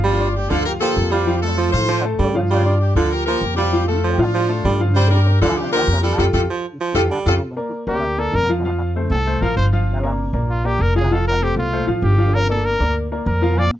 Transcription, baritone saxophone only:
0.04 G3
0.50 D3
0.82 F3
1.12 G3
1.58 F3
1.89 F3
2.19 G3
2.51 G3
2.97 D3
3.28 F3
3.58 G3
4.04 F3
4.34 F3
4.65 G3
4.96 G3
5.42 D3
5.73 F3
6.04 G3
6.50 F3
6.81 F3
7.11 G3

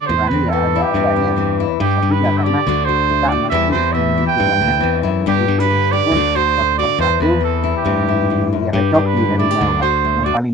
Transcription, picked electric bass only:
0.09 E2
0.31 E2
0.94 G2
1.80 G2
2.02 G2
2.67 D2
3.52 E2
3.75 E2
4.40 G2
4.61 D2
4.83 E2
5.05 F#2
5.27 G2
5.48 G2
6.12 D2
6.99 E2
7.20 E2
7.86 G2
8.73 G2
8.94 G2
9.61 D2

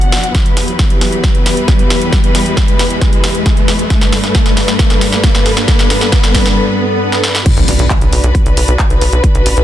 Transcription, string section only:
Already playing: B2 B3 D4 F#4 F#5
0.35 E2 E3 B3 G4 B4
3.90 G2 G3 D4 A4 B4
7.46 D4 F#4 B4

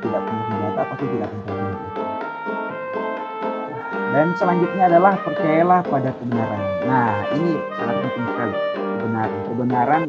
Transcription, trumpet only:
0.07 A4
0.77 G4
0.99 F#4
1.49 G4
1.73 A4
2.20 A#4
2.70 C5
3.18 A4
3.67 A#4
4.63 C5
5.12 D5
5.17 D#5
5.25 D5
6.33 C5
6.57 D5
6.90 A#4
7.06 C5
7.23 D5
7.37 C5
7.70 D#5
7.87 D5
8.01 C5
8.18 A#4
8.35 D#5
8.52 D5
8.76 C5
8.84 A#4
9.18 A4
9.93 C5

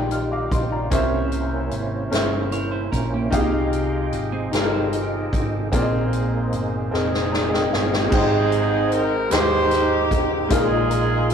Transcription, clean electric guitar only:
2.52 E4 C#5
2.71 E4 C5
2.92 C#4 A#4
3.14 A#3 G4
4.32 C4 G#4
4.53 D4 A#4
4.73 D#4 C5

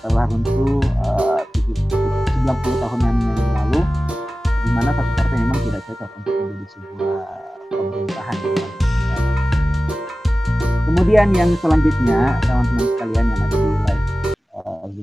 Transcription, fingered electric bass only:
0.11 G1
0.48 A1
0.83 A#1
1.77 G1
1.93 G1
2.28 F1
3.01 A#1
3.37 C2
3.74 D2
4.66 A#1
4.82 A#1
5.18 A1
8.81 A#1
9.19 C2
9.53 D2
10.47 A#1
10.64 A#1
10.98 A1
11.71 G1
12.09 A1
12.44 A#1
13.38 G1
13.53 G1
13.88 F1

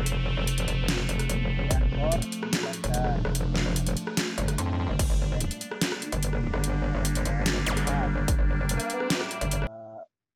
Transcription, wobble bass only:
Already playing: F1
0.37 F1
0.68 F1
1.09 F1
1.29 F1
1.71 F1
1.81 F1
2.84 F1
3.25 F1
3.66 F1
4.38 G1
4.58 F2
4.89 G1
4.99 G1
5.10 G1
6.12 G1
6.54 G1
6.95 G1
7.25 G1
7.66 G1
7.87 G1
8.28 G1
8.39 G1
9.41 G1

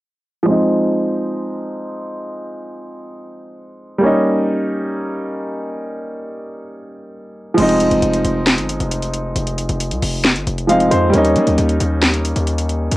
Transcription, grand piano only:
0.43 F3 G#3
0.48 C4 D#4
3.98 G3 A#3
4.03 C#4 D#4
7.54 F3 G#3
7.60 C4 D#4
10.67 F3 G#3 C4 D#4 F5
10.91 C5
11.10 G3 A#3
11.15 C#4 D#4

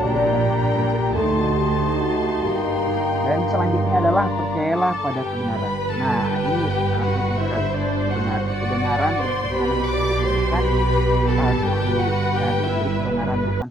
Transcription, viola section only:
Already playing: D4
1.16 D#4
3.88 D4
5.13 B4
7.40 C5
8.49 D5
9.56 G4
11.64 B4
12.68 B4

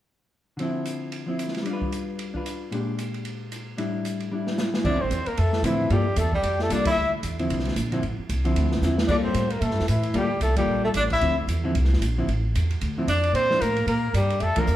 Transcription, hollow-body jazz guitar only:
0.57 D3 F3 C4
0.63 E4
1.27 F3 C4 E4
1.62 G3
1.66 D4 F4
1.73 B4
2.34 D4 F4 B4
2.71 A#2 G#3 D4
2.75 G4
3.77 A2 G3 D4 E4
4.32 G3 D4 E4
4.85 D3 F3 C4 E4
5.64 D3 F3 C4 E4
5.90 G3 A#3 F4 A4
6.70 G3 A#3 F4 A4
7.39 D3 F3 C4 E4
7.92 D3 F3 C4 E4
8.45 D3 F3 C4 E4
8.83 D3 F3 C4 E4
9.09 G3 A#3 F4 A4
10.14 G3 A#3 F4 A4
10.57 G3 A#3 F4 A4
11.21 D3 F3 C4 E4
11.64 D3 F3 C4 E4
12.18 D3 F3 C4 E4
12.98 D3 F3 C4 E4
13.50 F3 A3 D4
14.57 F3 A3 D4

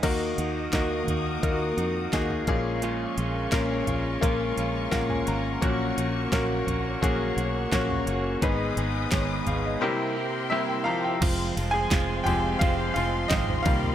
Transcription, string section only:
0.05 A#4 D#5 F#5 D#6
2.47 A#4 F5 G#5 C#6
5.63 C#5 F#5
8.42 B4 D#5 G#5 D#6
9.83 A#4 C5 G5 C6
11.23 G#3 C5 F5 C6
13.65 A#4 D#5 A#5

